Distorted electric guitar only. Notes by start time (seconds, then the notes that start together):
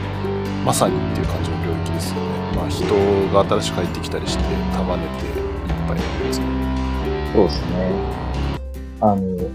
Already playing: G2 G3
0.70 A2 A3
1.22 E2 E3
2.02 F#2 F#3
2.53 E2
2.81 E2 E3
3.46 A2 A3
3.86 E2
4.25 F#2 F#3
4.90 C3 C4
5.18 E2
5.69 E2 E3
5.97 E2
6.22 C3 C4
7.02 D3 D4
7.55 B1 B2
8.34 C#2 C#3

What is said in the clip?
まさにっていう感じの領域ですよね。まあ人が新しく入ってきたりして、束ねていっぱいの人数。そうですね。あの、